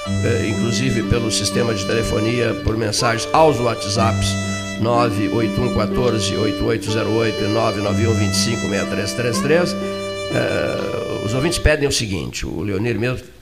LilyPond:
<<
  \new Staff \with { instrumentName = "Harmonica" } { \time 4/4 \key e \minor \tempo 4 = 62 e''4 d''8 d''4. d''4 | e''4 d''4 d''4 d''4 | e''4 d''8 d''4. d''4 | }
  \new Staff \with { instrumentName = "Nylon-string guitar" } { \time 4/4 \key e \minor << { r4 d'4 g'8 d'8 a'8 g'8 | r4 d'4 g'8 d'8 a'8 g'8 | r4 e'4 g'8 e'8 b'8 g'8 | } \\ { g,8 g4 g2~ g8 | g,8 g4 g2~ g8 | g,8 g4 g2~ g8 | } >> }
>>